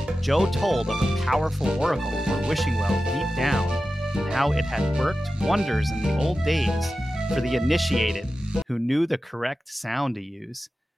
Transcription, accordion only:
0.57 0.70 A5 medium
0.73 0.79 E6 medium
0.89 1.17 D6 loud
1.20 1.27 C6 medium
1.82 1.89 D5 medium
1.98 2.42 A5 loud
2.44 3.65 A5 loud
3.69 4.28 D5 medium
4.31 4.90 E5 medium
4.94 5.23 D5 medium
5.24 5.32 F5 medium
5.41 5.55 G5 medium
5.57 6.16 G5 medium
6.36 6.50 E5 medium
6.52 6.84 G#5 medium
6.82 7.15 F#5 medium
7.14 7.28 E5 medium
7.30 7.37 E5 medium
7.46 8.04 E5 medium

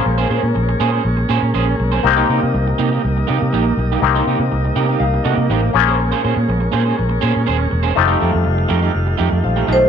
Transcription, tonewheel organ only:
0.00 7.93 A#2 medium
0.00 2.00 G#3 medium
0.00 2.01 A#3 medium
0.00 2.00 C#4 medium
2.03 5.71 G3 medium
2.03 7.92 A#3 medium
2.03 5.71 D#4 medium
5.74 7.94 G#3 medium
5.74 7.94 C#4 medium
7.96 9.88 D#3 medium
7.96 9.88 G3 medium
7.96 9.88 A3 medium
7.96 9.88 F4 medium

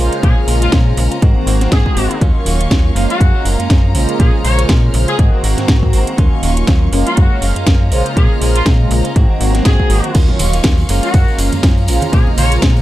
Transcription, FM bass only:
0.23 0.35 A#2 loud
0.48 0.69 A#1 medium
0.73 0.94 A#2 medium
0.97 1.09 A#1 loud
1.22 1.34 G#2 loud
1.36 1.45 G#1 soft
1.47 1.68 G#1 loud
1.72 1.83 G#2 medium
1.97 2.08 G#1 medium
2.21 2.33 D#2 loud
2.46 2.67 D#1 medium
2.71 2.92 D#2 medium
2.96 3.07 F#1 loud
3.21 3.32 F#2 loud
3.45 3.57 F#1 medium
3.60 3.68 F#2 soft
3.70 3.97 F#2 medium
3.95 4.06 A#1 medium
4.20 4.31 A#2 loud
4.44 4.65 A#1 medium
4.69 4.90 A#2 medium
4.94 5.06 A#1 loud
5.19 5.30 G#2 loud
5.33 5.42 G#1 soft
5.44 5.55 G#1 medium
5.58 5.66 G#2 soft
5.69 5.95 G#2 medium
5.93 6.05 G#1 medium
6.18 6.30 D#2 loud
6.43 6.64 D#1 medium
6.68 6.89 D#2 medium
6.93 7.04 F#1 loud
7.18 7.29 F#2 loud
7.42 7.53 F#1 medium
7.56 7.65 F#2 soft
7.67 7.93 F#2 medium
7.92 8.03 A#1 medium
8.17 8.28 A#2 loud
8.41 8.62 A#1 medium
8.66 8.87 A#2 medium
8.91 9.02 A#1 loud
9.16 9.27 G#2 loud
9.30 9.39 G#1 soft
9.40 9.61 G#1 loud
9.66 9.77 G#2 medium
9.90 10.01 G#1 medium
10.15 10.26 D#2 loud
10.40 10.61 D#1 medium
10.65 10.85 D#2 medium
10.89 11.01 F#1 loud
11.14 11.25 F#2 loud
11.39 11.50 F#1 medium
11.53 11.61 F#2 soft
11.64 11.90 F#2 medium
11.88 12.00 A#1 loud
12.13 12.25 A#2 loud
12.38 12.59 A#1 medium
12.63 12.81 A#2 medium

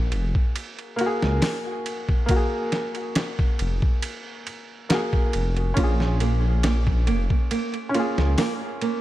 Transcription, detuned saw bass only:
0.00 0.15 A#1 loud
0.14 0.33 F1 medium
1.24 1.41 C#2 medium
3.61 3.81 F1 medium
5.35 5.73 F1 medium
5.77 7.10 A#1 loud
7.09 7.29 F1 medium
8.18 8.36 C#2 medium

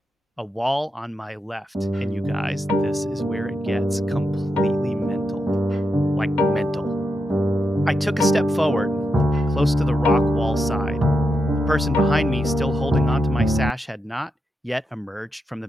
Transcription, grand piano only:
1.75 3.61 G2 soft
2.24 3.00 D3 soft
2.71 3.15 D4 soft
2.71 3.15 G4 soft
3.19 3.93 A#3 soft
3.66 5.45 G2 soft
4.11 4.84 D3 soft
4.56 4.98 D4 soft
4.56 4.98 G4 soft
5.02 5.75 A#3 soft
5.47 7.25 G2 soft
5.93 6.66 D3 soft
6.38 6.80 D4 soft
6.38 6.80 G4 soft
6.84 7.57 A#3 soft
7.30 9.10 G2 soft
7.75 8.50 D3 soft
8.21 8.64 D4 soft
8.21 8.65 G4 soft
8.68 9.14 A#3 soft
9.14 10.97 D2 soft
9.59 10.34 D3 soft
10.06 10.50 D4 soft
10.06 10.50 G4 soft
10.54 11.30 A#3 soft
11.01 12.87 D2 soft
11.48 12.24 D3 soft
11.96 12.40 D4 soft
11.96 12.39 G4 soft
12.45 12.92 A#3 soft
12.91 13.70 D2 soft
13.39 13.70 A2 soft

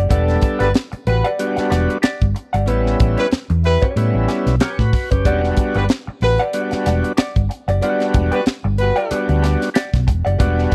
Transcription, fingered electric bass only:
0.10 0.36 E1 loud
0.60 0.72 G1 medium
0.93 muted fingered electric bass stroke medium
1.07 1.21 A1 loud
1.58 muted fingered electric bass stroke medium
1.71 1.86 E1 loud
2.03 muted fingered electric bass stroke medium
2.22 2.33 G1 medium
2.54 2.68 G1 medium
2.68 2.94 A1 loud
3.00 3.15 A1 loud
3.32 muted fingered electric bass stroke soft
3.50 3.76 E2 medium
3.96 4.11 A2 loud
4.14 4.26 A1 medium
4.46 4.58 B1 medium
4.79 4.90 A2 loud
5.12 5.25 F#1 medium
5.25 5.51 E1 loud
5.75 5.87 G1 medium
6.08 muted fingered electric bass stroke soft
6.22 6.36 A1 loud
6.73 muted fingered electric bass stroke soft
6.87 7.01 E1 medium
7.18 muted fingered electric bass stroke soft
7.36 7.48 G1 medium
7.68 7.80 F#1 loud
8.14 8.29 E1 loud
8.47 muted fingered electric bass stroke soft
8.65 8.90 G1 loud
9.11 muted fingered electric bass stroke soft
9.29 9.55 D2 medium
9.94 10.05 B1 medium
10.08 10.22 E1 medium
10.26 10.37 F#1 medium
10.40 10.65 E1 loud

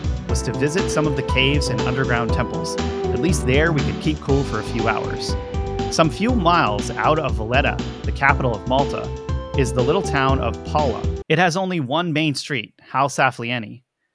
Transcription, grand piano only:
0.00 0.25 B3 medium
0.00 0.25 D4 medium
0.00 0.25 F#4 medium
0.29 2.25 C4 medium
0.29 2.25 E4 medium
0.29 2.25 A4 medium
2.29 3.27 B3 medium
2.29 3.27 E4 medium
2.29 3.27 G4 medium
3.29 4.27 A3 medium
3.29 4.27 D4 medium
3.29 4.27 F#4 medium
4.29 6.25 B3 medium
4.29 6.25 D4 medium
4.29 6.25 G4 medium
6.29 7.52 B3 medium
6.29 7.52 D4 medium
6.29 7.52 F#4 medium
7.54 8.29 B3 medium
7.54 8.29 D4 medium
7.54 8.28 A4 medium
8.29 10.25 C4 medium
8.29 10.25 E4 medium
8.29 10.25 A4 medium
10.29 11.22 B3 medium
10.29 11.22 E4 medium
10.29 11.22 G4 medium

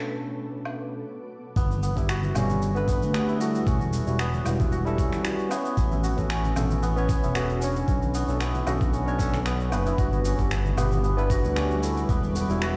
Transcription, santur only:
1.56 1.82 B3 medium
1.83 2.87 B3 medium
1.97 3.28 E4 medium
2.09 3.40 F#4 loud
2.35 3.66 C#4 medium
2.88 3.14 B3 loud
3.14 4.19 B3 medium
3.28 4.59 E4 medium
3.40 4.71 F#4 loud
3.67 4.98 C#4 medium
4.19 4.45 B3 loud
4.46 5.50 B3 medium
4.60 5.91 E4 medium
4.72 6.03 F#4 medium
4.98 6.30 C#4 medium
5.51 5.77 B3 loud
5.77 6.82 B3 medium
5.91 7.23 E4 medium
6.03 7.35 F#4 medium
6.30 7.61 C#4 medium
6.83 7.08 B3 loud
7.09 8.14 B3 medium
7.23 8.54 E4 medium
7.35 8.67 F#4 loud
7.62 8.92 C#4 medium
8.14 8.40 B3 loud
8.41 9.45 B3 medium
8.55 9.86 E4 medium
8.67 9.98 F#4 loud
8.93 10.25 C#4 medium
9.46 9.72 B3 loud
9.72 10.77 B3 medium
9.86 11.17 E4 medium
9.99 11.30 F#4 loud
10.25 11.56 C#4 medium
10.77 11.04 B3 loud
11.04 12.09 B3 medium
11.18 12.49 E4 medium
11.30 12.61 F#4 loud
11.57 12.77 C#4 medium
12.09 12.35 B3 medium
12.36 12.77 B3 medium
12.50 12.77 E4 medium
12.62 12.77 F#4 loud

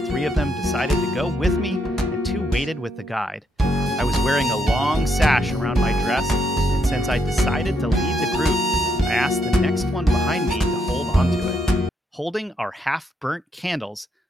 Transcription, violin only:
0.00 0.12 F5 medium
0.10 0.36 F#5 medium
0.37 0.87 G#5 medium
0.90 1.28 A#5 medium
3.60 4.01 G#5 loud
3.99 4.68 A#5 loud
4.67 5.08 F#5 loud
5.08 5.46 F#5 medium
5.76 6.19 G#5 loud
6.18 6.85 A#5 loud
6.86 7.23 F#5 medium
7.27 7.63 F#5 medium
7.94 8.36 G#5 loud
8.35 9.01 A#5 loud
9.02 9.38 F#5 loud
9.42 9.79 F#5 medium
10.08 10.45 G#5 loud
10.50 10.55 A#5 loud
10.63 11.18 A#5 loud
11.17 11.89 D#5 medium

